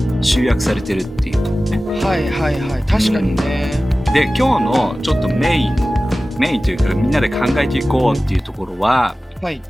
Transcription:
0.00 0.26 B1 medium
0.00 0.31 B2 medium
0.00 1.36 A#3 medium
0.00 0.33 D#4 medium
0.00 0.34 G#4 medium
0.00 0.29 A#4 medium
0.00 1.36 C#5 loud
0.00 1.36 D#5 medium
0.31 1.27 A#2 medium
0.31 1.27 B2 medium
0.31 1.28 D#4 medium
0.31 1.28 G#4 medium
0.31 1.29 B4 medium
0.31 kick medium
0.31 closed hi-hat medium
0.50 0.79 B1 medium
0.50 kick medium
0.65 snare medium
0.65 clap medium
0.65 closed hi-hat medium
0.85 closed hi-hat soft
1.00 closed hi-hat medium
1.19 kick medium
1.33 1.78 G#1 loud
1.33 1.83 G#3 medium
1.33 1.83 F4 medium
1.33 1.84 A#4 medium
1.33 1.84 C5 medium
1.33 kick loud
1.33 closed hi-hat medium
1.66 closed hi-hat medium
1.86 2.02 G#3 medium
1.86 2.02 F4 medium
1.86 2.03 A#4 medium
1.86 2.03 D#5 loud
1.86 muted fretless electric bass stroke soft
2.00 2.30 C#2 loud
2.00 2.65 C#3 medium
2.00 2.66 B3 medium
2.00 2.67 D#4 medium
2.00 2.67 F4 medium
2.00 snare loud
2.00 clap medium
2.00 closed hi-hat medium
2.05 2.11 A4 medium
2.11 2.71 A#4 loud
2.35 2.52 C#2 medium
2.35 open hi-hat soft
2.57 2.68 C#3 medium
2.69 2.98 F#1 medium
2.69 closed hi-hat medium
2.90 kick medium
3.03 3.38 F#3 medium
3.03 3.37 E4 medium
3.03 3.39 G#4 medium
3.03 3.40 A#4 medium
3.03 closed hi-hat medium
3.24 3.39 A#1 medium
3.37 3.67 C2 medium
3.37 4.02 C3 medium
3.37 4.02 B3 medium
3.37 4.02 E4 medium
3.37 4.03 A4 medium
3.37 4.03 D5 medium
3.37 snare medium
3.37 clap medium
3.37 closed hi-hat medium
3.72 4.01 B1 medium
3.72 closed hi-hat medium
3.91 kick medium
4.06 4.50 B1 loud
4.06 4.55 B2 medium
4.06 4.56 A#3 medium
4.06 4.56 D#4 medium
4.06 4.57 G#4 medium
4.06 4.57 C#5 medium
4.06 4.71 G#5 loud
4.06 kick loud
4.06 closed hi-hat medium
4.40 closed hi-hat medium
4.59 5.05 B2 medium
4.59 5.06 A#3 medium
4.59 5.06 D#4 medium
4.59 5.07 G#4 medium
4.59 5.07 A#4 medium
4.59 muted fretless electric bass stroke soft
4.74 4.83 F#5 medium
4.74 snare medium
4.74 clap medium
4.74 closed hi-hat medium
5.08 5.26 B1 medium
5.08 5.73 B2 medium
5.08 5.73 A#3 medium
5.08 5.74 D#4 medium
5.08 5.74 G#4 medium
5.08 5.41 D#5 medium
5.08 kick medium
5.08 closed hi-hat medium
5.12 5.18 D5 medium
5.18 5.78 D#5 medium
5.30 5.46 B2 medium
5.43 5.71 B1 medium
5.43 8.39 G#5 medium
5.43 closed hi-hat medium
5.77 6.73 B2 medium
5.77 6.73 A#3 medium
5.77 6.74 D#4 medium
5.77 6.74 G#4 medium
5.77 6.74 A#4 medium
5.77 kick medium
5.77 closed hi-hat medium
5.96 6.24 B1 medium
5.96 kick medium
6.11 snare loud
6.11 clap medium
6.11 closed hi-hat medium
6.31 closed hi-hat soft
6.45 closed hi-hat medium
6.64 kick medium
6.64 closed hi-hat soft
6.79 7.23 G#1 medium
6.79 7.28 G#3 medium
6.79 7.29 F4 medium
6.79 7.29 A#4 medium
6.79 7.30 C5 medium
6.79 kick loud
6.79 closed hi-hat medium
7.12 closed hi-hat medium
7.32 7.47 G#3 medium
7.32 7.48 F4 medium
7.32 7.49 A#4 medium
7.32 7.49 D#5 loud
7.32 muted fretless electric bass stroke soft
7.46 7.76 C#2 medium
7.46 8.11 C#3 medium
7.46 8.12 B3 medium
7.46 8.12 D#4 medium
7.46 snare medium
7.46 clap medium
7.46 closed hi-hat medium
7.50 8.13 F4 medium
7.50 8.13 A#4 loud
7.81 7.98 C#2 medium
7.81 closed hi-hat medium
8.03 8.14 C#3 medium
8.15 8.39 F#1 medium
8.15 closed hi-hat medium
8.35 kick medium

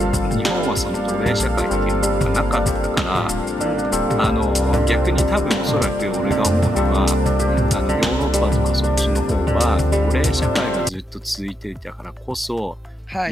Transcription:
0.00 0.38 G1 loud
0.00 1.56 F3 medium
0.00 0.13 G3 medium
0.00 0.44 G3 medium
0.00 4.24 G3 medium
0.00 9.30 A#3 medium
0.00 0.10 C4 medium
0.00 0.94 D4 medium
0.00 10.89 D4 medium
0.00 0.11 F4 medium
0.00 0.92 G4 medium
0.00 0.11 A4 medium
0.00 4.24 A4 medium
0.00 9.29 F5 medium
0.00 shaker soft
0.13 0.24 G3 medium
0.13 0.24 C4 medium
0.13 0.25 F4 medium
0.13 0.25 A4 medium
0.13 cajon bass medium
0.13 kick medium
0.13 shaker medium
0.31 mid tom medium
0.31 shaker soft
0.45 2.01 G3 loud
0.45 snare medium
0.45 shaker soft
0.63 shaker soft
0.77 kick medium
0.77 shaker medium
0.94 2.52 D4 medium
0.94 cajon slap medium
0.94 shaker soft
1.08 2.50 G4 medium
1.08 shaker soft
1.26 cajon bass medium
1.26 mid tom medium
1.26 shaker soft
1.39 1.62 A#1 medium
1.39 shaker medium
1.58 3.14 F3 medium
1.58 cajon slap medium
1.58 shaker soft
1.69 2.90 G1 loud
1.69 2.62 G3 medium
1.69 2.62 C4 medium
1.69 2.63 F4 medium
1.69 shaker soft
1.73 2.64 A4 loud
1.89 shaker soft
2.03 3.66 G3 medium
2.03 shaker medium
2.21 cajon bass medium
2.21 mid tom medium
2.21 shaker soft
2.35 cajon slap medium
2.35 shaker soft
2.52 3.78 D4 medium
2.52 shaker soft
2.64 3.89 G3 medium
2.64 3.89 C4 medium
2.64 3.90 F4 medium
2.64 3.92 G4 medium
2.64 kick medium
2.64 cajon bass loud
2.64 shaker medium
2.68 3.91 A4 medium
2.84 shaker soft
2.97 kick loud
2.97 snare medium
2.97 shaker soft
3.15 3.66 F3 medium
3.15 cajon bass medium
3.15 mid tom medium
3.15 shaker soft
3.29 3.41 D1 medium
3.29 cajon slap medium
3.29 shaker medium
3.47 shaker soft
3.60 4.29 D3 medium
3.60 shaker soft
3.78 5.46 D4 medium
3.78 shaker soft
3.91 4.04 D1 medium
3.91 4.20 G3 medium
3.91 4.20 C4 medium
3.91 4.21 F4 medium
3.91 4.23 G4 medium
3.91 4.21 A4 loud
3.91 shaker medium
4.10 4.29 G3 medium
4.10 cajon slap medium
4.10 mid tom medium
4.10 shaker soft
4.22 5.43 C2 loud
4.22 9.29 C3 medium
4.22 5.14 G3 medium
4.22 5.15 C4 medium
4.22 5.16 F4 medium
4.22 5.65 G4 medium
4.22 kick loud
4.22 shaker soft
4.26 5.16 A4 medium
4.34 10.19 C4 medium
4.42 shaker soft
4.55 closed hi-hat medium
4.55 shaker medium
4.73 6.30 D3 loud
4.73 cajon bass medium
4.73 mid tom medium
4.73 shaker soft
4.87 cajon slap medium
4.87 shaker soft
5.05 shaker soft
5.17 5.29 G3 medium
5.17 6.34 G3 medium
5.17 5.29 C4 medium
5.17 5.30 F4 medium
5.17 5.30 A4 medium
5.17 cajon bass medium
5.17 kick medium
5.17 closed hi-hat medium
5.17 shaker medium
5.37 shaker soft
5.51 snare medium
5.51 shaker soft
5.67 7.25 D4 medium
5.67 mid tom medium
5.67 shaker soft
5.81 7.23 G4 medium
5.81 kick medium
5.81 closed hi-hat medium
5.81 shaker medium
5.99 cajon slap medium
5.99 shaker soft
6.14 shaker soft
6.31 7.88 D3 medium
6.31 cajon bass medium
6.31 shaker soft
6.45 6.68 F2 medium
6.45 closed hi-hat medium
6.45 shaker medium
6.62 cajon slap medium
6.62 mid tom medium
6.62 shaker soft
6.74 7.96 C2 loud
6.74 7.67 G3 medium
6.74 7.92 G3 medium
6.74 7.68 C4 medium
6.74 7.68 F4 medium
6.74 7.69 A4 loud
6.74 shaker soft
6.95 shaker soft
7.08 closed hi-hat medium
7.08 shaker medium
7.26 8.83 D4 medium
7.26 cajon bass medium
7.26 shaker soft
7.40 8.81 G4 medium
7.40 cajon slap medium
7.40 shaker soft
7.57 mid tom medium
7.57 shaker soft
7.69 9.25 G3 medium
7.69 9.26 C4 medium
7.69 9.26 F4 medium
7.69 cajon bass medium
7.69 kick medium
7.69 closed hi-hat medium
7.69 shaker medium
7.74 9.27 A4 medium
7.89 9.34 D3 loud
7.89 shaker soft
8.03 9.22 C2 medium
8.03 kick medium
8.03 snare medium
8.03 shaker soft
8.21 cajon bass medium
8.21 shaker soft
8.34 9.34 G3 loud
8.34 cajon slap medium
8.34 closed hi-hat medium
8.34 shaker medium
8.52 mid tom medium
8.52 shaker soft
8.66 shaker soft
8.84 10.41 D4 medium
8.84 shaker soft
8.97 10.38 G4 medium
8.97 closed hi-hat medium
8.97 shaker medium
9.15 cajon slap medium
9.15 shaker soft
9.28 10.49 D2 loud
9.28 10.89 D3 medium
9.28 10.20 G3 medium
9.28 10.21 C4 medium
9.28 10.21 F4 medium
9.28 10.22 A4 medium
9.28 kick medium
9.28 shaker soft
9.47 10.89 D3 medium
9.47 mid tom medium
9.47 shaker soft
9.60 10.89 F4 medium
9.60 closed hi-hat medium
9.60 shaker medium
9.74 10.89 C5 medium
9.79 cajon bass medium
9.79 shaker soft
9.92 10.89 G3 loud
9.92 cajon slap medium
9.92 shaker soft
10.11 shaker soft
10.16 10.89 E5 medium
10.24 10.35 G3 medium
10.24 10.35 C4 medium
10.24 10.36 F4 medium
10.24 10.36 A4 medium
10.24 kick medium
10.24 cajon bass medium
10.24 closed hi-hat medium
10.24 shaker medium
10.42 10.89 D4 medium
10.42 mid tom medium
10.42 shaker soft
10.55 10.89 G4 medium
10.55 snare medium
10.55 shaker soft
10.74 shaker soft

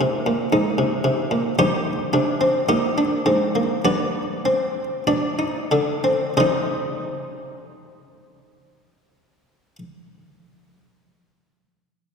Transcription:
0.00 0.26 C3 medium
0.00 1.54 C4 medium
0.00 0.49 F4 medium
0.00 1.54 A#4 medium
0.26 0.52 A#2 loud
0.53 0.78 G#2 loud
0.53 1.55 D#4 medium
0.78 1.03 C3 medium
1.04 1.30 C3 loud
1.31 1.57 A#2 medium
1.59 1.92 G2 medium
1.59 1.92 D#4 loud
1.59 2.65 G4 medium
1.59 3.81 C5 medium
2.13 2.48 C3 medium
2.13 2.40 D4 medium
2.41 2.68 C4 medium
2.69 3.04 A#2 medium
2.69 2.96 D#4 medium
2.69 3.81 G4 medium
2.98 3.25 D4 medium
3.26 3.62 G#2 medium
3.26 3.54 C4 medium
3.55 3.84 A#3 medium
3.85 5.04 G2 medium
3.85 4.22 B3 medium
3.85 6.33 B4 medium
3.85 5.04 D5 medium
4.45 4.84 C4 medium
5.07 5.47 B2 medium
5.07 5.38 D4 medium
5.07 6.33 D5 medium
5.39 5.70 D#4 medium
5.71 6.12 D3 medium
5.71 6.03 D4 medium
6.04 6.36 C4 medium
6.37 9.76 C3 medium
6.37 9.79 G3 medium
6.37 9.76 C4 medium
6.37 9.79 D#4 medium
6.37 9.76 C5 medium
6.37 9.76 D#5 medium

